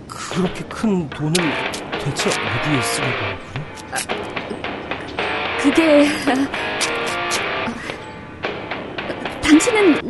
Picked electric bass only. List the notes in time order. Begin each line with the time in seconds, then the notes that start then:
1.39 C1
1.65 C1
1.92 C1
2.20 G#1
2.47 D#1
2.74 A#1
3.01 C1
4.09 C1
4.37 C1
4.64 C1
4.91 C1
5.18 G1
5.45 D#1
5.72 C1
6.00 C1
6.27 C1
6.54 G#1
6.81 D#1
7.08 A#1
7.36 C1
8.44 C1
8.71 C1
8.98 C1
9.25 C1
9.52 G1
9.79 D#1